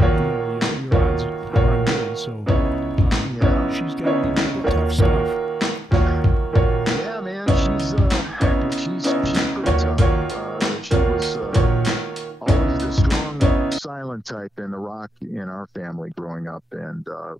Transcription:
0.00 0.20 D#2 loud
0.00 0.72 D#3 loud
0.00 0.73 A#3 loud
0.00 0.73 F4 medium
0.00 0.73 F#4 medium
0.00 0.74 C#5 loud
0.62 snare loud
0.62 clap medium
0.91 1.19 D#2 medium
0.91 1.50 D#3 loud
0.91 1.50 A#3 medium
0.91 1.51 F4 medium
0.91 1.51 F#4 medium
0.91 1.51 C#5 medium
0.91 kick medium
1.43 muted upright bass stroke soft
1.53 1.82 A#1 medium
1.53 2.27 D#3 medium
1.53 2.28 A#3 medium
1.53 2.28 F4 medium
1.53 2.28 F#4 medium
1.53 2.29 C#5 loud
1.53 kick loud
1.87 snare loud
1.87 clap medium
2.46 2.90 C#2 loud
2.46 3.21 C#3 medium
2.46 3.21 B3 medium
2.46 3.21 D#4 medium
2.46 3.22 E4 medium
2.46 3.22 C#5 loud
2.46 kick loud
2.98 kick loud
3.12 snare loud
3.12 clap medium
3.40 4.00 C#3 medium
3.40 4.00 B3 loud
3.40 4.00 D#4 medium
3.40 4.01 E4 medium
3.40 4.01 C#5 loud
3.40 kick medium
4.04 4.67 C#3 medium
4.04 4.67 B3 medium
4.04 4.68 D#4 medium
4.04 4.68 E4 medium
4.04 4.65 C#5 loud
4.24 4.34 C#2 medium
4.37 snare loud
4.37 clap medium
4.64 4.87 D#3 loud
4.64 4.88 A#3 medium
4.64 4.88 F4 medium
4.64 4.88 F#4 medium
4.64 4.89 C#5 loud
4.68 5.20 D#2 loud
4.98 5.72 D#3 loud
4.98 5.73 A#3 medium
4.98 5.73 F4 medium
4.98 5.73 F#4 medium
4.98 5.74 C#5 loud
4.98 kick loud
5.62 snare loud
5.62 clap medium
5.91 6.18 D#2 medium
5.91 6.50 D#3 loud
5.91 6.50 A#3 medium
5.91 6.51 F4 medium
5.91 6.51 F#4 medium
5.91 6.51 C#5 medium
5.91 kick medium
5.91 snare soft
6.24 kick medium
6.42 muted upright bass stroke soft
6.53 6.82 A#1 medium
6.53 7.27 D#3 medium
6.53 7.27 A#3 medium
6.53 7.28 F4 medium
6.53 7.28 F#4 medium
6.53 7.29 C#5 loud
6.53 kick loud
6.87 snare loud
6.87 clap medium
7.46 7.90 C#2 loud
7.46 8.21 C#3 medium
7.46 8.21 B3 medium
7.46 8.21 D#4 medium
7.46 8.22 E4 loud
7.46 8.22 C#5 loud
7.46 kick loud
7.46 closed hi-hat medium
7.80 closed hi-hat medium
7.98 kick loud
8.10 snare loud
8.10 clap medium
8.10 closed hi-hat medium
8.40 8.99 C#3 medium
8.40 9.00 B3 medium
8.40 9.00 D#4 medium
8.40 9.00 E4 medium
8.40 9.01 C#5 loud
8.40 kick medium
8.40 closed hi-hat medium
8.72 closed hi-hat loud
9.04 9.67 C#3 medium
9.04 9.67 B3 medium
9.04 9.67 D#4 medium
9.04 9.68 E4 medium
9.04 9.65 C#5 medium
9.04 closed hi-hat medium
9.23 9.34 C#2 medium
9.35 snare loud
9.35 clap medium
9.35 closed hi-hat medium
9.63 9.87 D#3 medium
9.63 9.88 A#3 medium
9.63 9.88 F4 medium
9.63 9.88 F#4 medium
9.63 9.89 C#5 loud
9.63 closed hi-hat medium
9.68 10.20 D#2 loud
9.98 10.72 D#3 loud
9.98 10.72 A#3 medium
9.98 10.73 F4 medium
9.98 10.73 F#4 medium
9.98 10.73 C#5 loud
9.98 kick loud
9.98 closed hi-hat medium
10.29 closed hi-hat medium
10.61 snare loud
10.61 clap medium
10.61 closed hi-hat medium
10.91 11.19 D#2 medium
10.91 11.50 D#3 loud
10.91 11.50 A#3 medium
10.91 11.50 F4 medium
10.91 11.51 F#4 medium
10.91 11.51 C#5 medium
10.91 kick medium
10.91 closed hi-hat medium
11.22 closed hi-hat loud
11.42 muted upright bass stroke soft
11.53 11.82 A#1 medium
11.53 12.27 D#3 loud
11.53 12.27 A#3 medium
11.53 12.28 F4 medium
11.53 12.28 F#4 medium
11.53 12.28 C#5 loud
11.53 kick loud
11.53 closed hi-hat medium
11.85 snare loud
11.85 clap medium
11.85 closed hi-hat medium
12.16 closed hi-hat medium
12.46 12.90 C#2 loud
12.46 13.21 C#3 medium
12.46 13.21 B3 medium
12.46 13.21 D#4 medium
12.46 13.22 E4 loud
12.46 13.22 C#5 loud
12.46 kick loud
12.46 closed hi-hat medium
12.80 closed hi-hat medium
12.98 kick loud
13.10 snare loud
13.10 clap medium
13.10 closed hi-hat medium
13.40 13.79 C#3 medium
13.40 13.79 B3 medium
13.40 13.79 D#4 medium
13.40 13.79 E4 medium
13.40 13.79 C#5 loud
13.40 kick medium
13.40 closed hi-hat medium
13.72 closed hi-hat loud

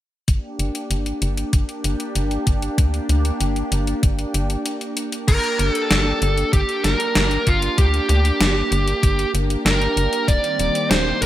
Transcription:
0.28 0.39 G1 medium
0.28 5.24 A#3 medium
0.28 5.24 D4 medium
0.28 5.24 G4 medium
0.28 kick loud
0.28 closed hi-hat medium
0.59 0.70 G1 medium
0.59 closed hi-hat medium
0.75 closed hi-hat medium
0.90 1.12 G1 medium
0.90 closed hi-hat medium
1.06 closed hi-hat soft
1.22 1.44 G1 loud
1.22 closed hi-hat medium
1.37 closed hi-hat medium
1.53 1.64 G1 loud
1.53 kick loud
1.53 closed hi-hat medium
1.69 closed hi-hat soft
1.84 1.95 G1 medium
1.84 closed hi-hat medium
2.00 closed hi-hat medium
2.15 2.37 G1 medium
2.15 closed hi-hat medium
2.31 closed hi-hat soft
2.47 2.69 G1 medium
2.47 kick loud
2.47 closed hi-hat medium
2.62 closed hi-hat medium
2.78 3.00 D2 medium
2.78 kick loud
2.78 closed hi-hat medium
2.94 closed hi-hat soft
3.09 3.31 D2 medium
3.09 closed hi-hat medium
3.25 closed hi-hat medium
3.40 3.62 G1 medium
3.40 closed hi-hat medium
3.56 closed hi-hat soft
3.72 3.94 G1 loud
3.72 closed hi-hat medium
3.87 closed hi-hat medium
4.03 4.25 G1 medium
4.03 kick loud
4.03 closed hi-hat medium
4.19 closed hi-hat soft
4.34 4.56 G1 medium
4.34 closed hi-hat medium
4.50 closed hi-hat medium
4.66 closed hi-hat medium
4.81 closed hi-hat soft
4.97 closed hi-hat medium
5.12 closed hi-hat medium
5.28 5.39 G1 medium
5.28 11.26 A#3 medium
5.28 10.24 D4 medium
5.28 11.26 G4 medium
5.28 5.59 A#4 loud
5.28 kick loud
5.28 closed hi-hat medium
5.28 crash medium
5.44 closed hi-hat soft
5.59 5.70 G1 medium
5.59 5.71 A#4 loud
5.59 closed hi-hat medium
5.71 6.53 A4 loud
5.75 closed hi-hat medium
5.91 6.13 G1 medium
5.91 snare loud
5.91 closed hi-hat medium
6.22 6.44 G1 loud
6.22 closed hi-hat medium
6.38 closed hi-hat medium
6.53 6.64 G1 loud
6.53 6.82 G4 loud
6.53 kick loud
6.53 closed hi-hat medium
6.69 closed hi-hat soft
6.84 6.95 G1 medium
6.84 7.49 A#4 loud
6.84 snare medium
6.84 closed hi-hat medium
7.00 closed hi-hat medium
7.15 7.38 G1 medium
7.15 snare loud
7.15 closed hi-hat medium
7.31 closed hi-hat soft
7.47 7.69 G1 loud
7.47 7.76 F4 medium
7.47 kick loud
7.47 closed hi-hat medium
7.62 closed hi-hat medium
7.78 8.00 D2 medium
7.78 8.08 G4 loud
7.78 kick loud
7.78 closed hi-hat medium
7.94 closed hi-hat soft
8.09 8.31 D2 medium
8.09 9.30 G4 medium
8.09 closed hi-hat medium
8.25 closed hi-hat medium
8.40 8.62 G1 medium
8.40 snare loud
8.40 closed hi-hat medium
8.72 8.94 G1 loud
8.72 closed hi-hat medium
8.88 closed hi-hat medium
9.03 9.25 G1 medium
9.03 kick loud
9.03 closed hi-hat medium
9.19 closed hi-hat soft
9.34 9.56 G1 medium
9.34 closed hi-hat medium
9.50 closed hi-hat medium
9.65 9.87 G1 loud
9.65 10.30 A#4 loud
9.65 snare loud
9.65 closed hi-hat medium
9.82 closed hi-hat soft
9.97 10.08 G1 medium
9.97 closed hi-hat medium
10.13 closed hi-hat medium
10.28 10.39 D#1 loud
10.28 11.26 D#3 medium
10.28 11.26 G3 medium
10.28 11.26 C4 medium
10.28 10.90 D5 loud
10.28 kick loud
10.28 closed hi-hat medium
10.44 closed hi-hat soft
10.59 10.70 D#1 medium
10.59 closed hi-hat medium
10.75 closed hi-hat medium
10.91 11.12 D#1 medium
10.91 11.23 C5 medium
10.91 snare loud
10.91 closed hi-hat medium
11.22 11.26 D#1 loud
11.22 11.26 A#4 loud
11.22 closed hi-hat medium

